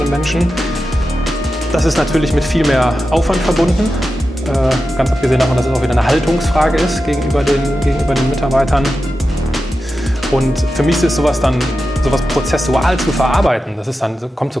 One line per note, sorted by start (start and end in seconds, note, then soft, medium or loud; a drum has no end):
0.00 0.91 A#1 loud
0.00 3.64 A#3 medium
0.00 0.47 D#4 medium
0.00 3.64 D#4 medium
0.00 3.64 F#4 medium
0.00 0.47 A#4 medium
0.00 3.64 C#5 medium
0.00 0.47 D#5 loud
0.06 closed hi-hat medium
0.06 ride medium
0.15 closed hi-hat soft
0.23 closed hi-hat medium
0.23 ride medium
0.32 closed hi-hat soft
0.32 ride soft
0.41 kick loud
0.41 closed hi-hat medium
0.41 ride medium
0.49 1.85 D#4 medium
0.49 1.85 A#4 medium
0.49 1.85 D#5 loud
0.49 snare soft
0.58 snare loud
0.58 closed hi-hat loud
0.58 ride medium
0.67 snare soft
0.67 ride soft
0.75 snare loud
0.75 open hi-hat medium
0.75 ride medium
0.84 snare soft
0.92 1.26 D#1 loud
0.92 kick loud
0.92 closed hi-hat medium
0.92 ride medium
1.01 snare medium
1.10 closed hi-hat medium
1.10 ride medium
1.27 1.43 D#1 loud
1.27 snare loud
1.27 closed hi-hat loud
1.27 ride medium
1.35 snare soft
1.35 closed hi-hat soft
1.44 1.94 A#1 loud
1.44 kick medium
1.44 snare loud
1.44 closed hi-hat medium
1.44 ride medium
1.53 snare loud
1.53 closed hi-hat soft
1.53 ride medium
1.61 snare loud
1.61 closed hi-hat loud
1.61 ride medium
1.70 snare soft
1.70 closed hi-hat soft
1.79 kick loud
1.79 closed hi-hat medium
1.79 ride medium
1.87 3.23 D#4 medium
1.87 3.23 A#4 medium
1.87 3.23 D#5 medium
1.87 snare medium
1.96 2.29 D#1 loud
1.96 snare loud
1.96 closed hi-hat loud
1.96 ride medium
2.13 open hi-hat medium
2.13 ride medium
2.30 2.63 D#1 loud
2.30 kick loud
2.30 closed hi-hat loud
2.30 ride medium
2.39 snare soft
2.48 kick medium
2.48 closed hi-hat medium
2.48 ride medium
2.65 3.15 A#1 loud
2.65 snare loud
2.65 closed hi-hat loud
2.65 ride medium
2.73 snare soft
2.73 closed hi-hat soft
2.82 closed hi-hat medium
2.82 ride medium
2.91 closed hi-hat soft
2.99 closed hi-hat loud
2.99 ride medium
3.08 closed hi-hat soft
3.08 ride soft
3.16 3.67 D#1 loud
3.16 kick loud
3.16 closed hi-hat medium
3.16 ride medium
3.25 3.67 D#4 medium
3.25 3.67 A#4 medium
3.25 3.67 D#5 medium
3.25 snare soft
3.34 snare loud
3.34 snare medium
3.34 closed hi-hat loud
3.34 ride medium
3.42 snare medium
3.42 ride soft
3.51 open hi-hat medium
3.51 ride medium
3.57 snare loud
3.68 4.01 F1 loud
3.68 9.16 G#3 medium
3.68 9.16 D#4 medium
3.68 9.16 F4 medium
3.68 9.16 C5 medium
3.68 kick loud
3.68 closed hi-hat medium
3.68 crash loud
3.68 ride medium
3.77 snare medium
3.85 closed hi-hat medium
3.85 ride medium
3.94 closed hi-hat soft
4.03 4.19 F1 loud
4.03 snare loud
4.03 closed hi-hat loud
4.03 ride medium
4.11 snare soft
4.20 4.70 C2 loud
4.20 kick medium
4.20 closed hi-hat medium
4.20 ride medium
4.37 closed hi-hat loud
4.37 ride medium
4.46 snare soft
4.46 closed hi-hat soft
4.54 kick loud
4.54 closed hi-hat medium
4.54 ride medium
4.63 5.99 F4 medium
4.63 5.99 C5 medium
4.63 5.99 F5 loud
4.63 snare medium
4.72 5.05 F1 loud
4.72 snare loud
4.72 closed hi-hat loud
4.72 ride medium
4.89 open hi-hat medium
4.89 ride medium
5.06 kick loud
5.06 closed hi-hat medium
5.06 ride medium
5.15 snare soft
5.23 6.43 C2 medium
5.23 closed hi-hat medium
5.23 ride medium
5.32 closed hi-hat soft
5.41 snare loud
5.41 closed hi-hat loud
5.41 ride medium
5.49 snare soft
5.58 closed hi-hat medium
5.58 ride medium
5.75 closed hi-hat medium
5.75 ride loud
5.84 closed hi-hat soft
5.84 ride soft
5.92 kick loud
5.92 closed hi-hat medium
5.92 ride medium
6.01 7.37 F4 medium
6.01 7.37 C5 medium
6.01 7.37 F5 loud
6.01 snare soft
6.10 snare loud
6.10 closed hi-hat medium
6.10 ride medium
6.18 snare soft
6.18 ride soft
6.27 snare loud
6.27 open hi-hat medium
6.27 ride medium
6.36 snare soft
6.44 6.77 F1 loud
6.44 kick loud
6.44 closed hi-hat medium
6.44 ride medium
6.53 snare medium
6.61 closed hi-hat medium
6.61 ride medium
6.70 closed hi-hat soft
6.79 6.94 F1 loud
6.79 snare loud
6.79 closed hi-hat medium
6.79 ride loud
6.87 snare soft
6.96 7.46 C2 medium
6.96 kick medium
6.96 closed hi-hat medium
6.96 ride medium
7.13 closed hi-hat medium
7.13 ride medium
7.22 snare soft
7.22 closed hi-hat soft
7.30 kick loud
7.30 closed hi-hat medium
7.30 ride medium
7.39 8.75 F4 medium
7.39 8.75 C5 medium
7.39 8.75 F5 loud
7.39 snare medium
7.48 7.81 F1 loud
7.48 snare loud
7.48 closed hi-hat medium
7.48 ride medium
7.65 open hi-hat medium
7.65 ride medium
7.82 8.67 D#1 medium
7.82 kick loud
7.82 closed hi-hat medium
7.82 ride loud
7.91 snare soft
7.99 kick medium
7.99 closed hi-hat medium
7.99 ride medium
8.08 closed hi-hat soft
8.17 snare loud
8.17 closed hi-hat medium
8.17 ride medium
8.25 snare soft
8.34 closed hi-hat medium
8.34 ride medium
8.51 closed hi-hat medium
8.51 ride medium
8.60 closed hi-hat soft
8.60 ride soft
8.68 8.84 D#1 loud
8.68 kick loud
8.68 closed hi-hat medium
8.68 ride medium
8.77 snare soft
8.85 9.19 F#1 loud
8.85 snare loud
8.85 closed hi-hat medium
8.85 ride medium
8.94 snare soft
8.94 ride soft
9.03 9.10 F4 medium
9.03 9.10 C5 medium
9.03 9.10 F5 loud
9.03 open hi-hat medium
9.03 ride medium
9.20 9.53 D#1 loud
9.20 13.47 A#3 medium
9.20 13.47 D#4 medium
9.20 13.47 F#4 medium
9.20 11.93 C#5 medium
9.20 kick loud
9.20 closed hi-hat medium
9.20 ride medium
9.29 snare medium
9.37 closed hi-hat medium
9.37 ride medium
9.46 closed hi-hat soft
9.54 9.70 D#1 loud
9.54 snare loud
9.54 closed hi-hat medium
9.54 ride medium
9.63 snare soft
9.72 10.22 A#1 loud
9.72 kick medium
9.72 closed hi-hat medium
9.72 ride medium
9.89 closed hi-hat medium
9.89 ride medium
9.98 snare soft
9.98 closed hi-hat soft
10.06 kick loud
10.06 closed hi-hat medium
10.06 ride medium
10.15 11.51 D#4 medium
10.15 11.51 A#4 medium
10.15 11.51 D#5 medium
10.15 snare medium
10.23 10.57 D#1 loud
10.23 snare loud
10.23 closed hi-hat medium
10.23 ride medium
10.41 open hi-hat medium
10.41 ride medium
10.58 kick loud
10.58 closed hi-hat medium
10.58 ride medium
10.67 snare soft
10.75 11.59 A#1 loud
10.75 closed hi-hat medium
10.75 ride medium
10.84 closed hi-hat soft
10.92 snare loud
10.92 closed hi-hat loud
10.92 ride medium
11.01 snare soft
11.10 closed hi-hat medium
11.10 ride medium
11.27 closed hi-hat medium
11.27 ride medium
11.35 closed hi-hat soft
11.35 ride soft
11.44 kick loud
11.44 closed hi-hat medium
11.44 ride medium
11.53 12.89 D#4 medium
11.53 12.89 A#4 medium
11.53 12.89 D#5 loud
11.53 snare soft
11.59 11.83 A1 loud
11.59 snare loud
11.59 closed hi-hat medium
11.59 ride medium
11.70 snare soft
11.70 ride soft
11.79 snare loud
11.79 open hi-hat medium
11.79 ride medium
11.83 11.94 G#1 loud
11.87 snare soft
11.96 12.29 D#1 loud
11.96 13.47 D#5 medium
11.96 kick loud
11.96 closed hi-hat loud
11.96 ride medium
12.04 snare medium
12.13 closed hi-hat medium
12.13 ride medium
12.22 closed hi-hat soft
12.30 12.46 D#1 loud
12.30 snare loud
12.30 closed hi-hat loud
12.30 ride medium
12.39 snare soft
12.48 12.98 A#1 loud
12.48 kick medium
12.48 closed hi-hat medium
12.48 ride medium
12.65 closed hi-hat loud
12.65 ride medium
12.73 snare soft
12.73 closed hi-hat soft
12.82 kick loud
12.82 snare loud
12.82 closed hi-hat medium
12.82 ride medium
12.91 13.47 D#4 medium
12.91 13.47 A#4 medium
12.91 13.47 D#5 loud
12.91 snare soft
12.99 13.32 D#1 loud
12.99 snare loud
12.99 closed hi-hat loud
12.99 ride medium
13.08 snare loud
13.08 ride medium
13.17 snare soft
13.17 open hi-hat medium
13.25 ride medium
13.34 13.47 A#1 loud
13.34 kick loud
13.34 closed hi-hat medium
13.34 ride medium
13.42 snare soft